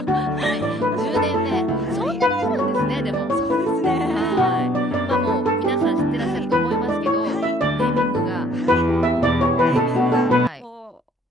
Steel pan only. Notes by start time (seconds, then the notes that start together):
0.08 F#4
0.43 D5
0.62 D5
0.82 B4
0.98 A4
1.13 A4 B4
1.34 A4
1.51 F#4
1.68 E4
2.22 B4
2.43 A4
2.59 C#5
2.75 B4
3.14 D5
3.30 C#5
3.50 B4
3.66 A4
3.84 F#4
4.20 E4
4.32 G4
4.37 F#4
4.75 D5
4.94 D5
5.09 B4 C#5
5.25 A4 B4
5.46 A4
5.64 G4
5.81 E4
5.98 D4
6.52 B4
6.71 A4
6.89 D5
7.06 C#5
7.43 E5
7.61 D5
7.80 B4
7.97 B4
8.15 A4
8.68 B4
9.03 E5
9.23 D5
9.41 C#5
9.59 B4
9.76 A4
9.96 F#4
10.12 A4
10.31 B4